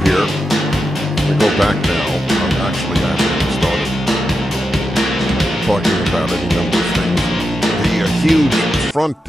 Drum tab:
HH |x-x-x-x-x-x-x-x-|x-x-x-x-x-x-x-x-|x-x-x-x-x-x-x---|x-x-x-x-x-x-x-x-|
SD |----o-------o---|----o-------o---|----o-------o-o-|----o-------o---|
FT |----------------|----------------|---------------o|----------------|
BD |o-----o---o---o-|o-----o---o---o-|o-----o---o-----|o-----o---o---o-|

HH |x-x-x-x-x-x-x-x-|
SD |----o-------o---|
FT |----------------|
BD |o-----o---o---o-|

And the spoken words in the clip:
here. I'm going to go back now. Actually, I haven't even started talking about any number of things. The uh, huge front,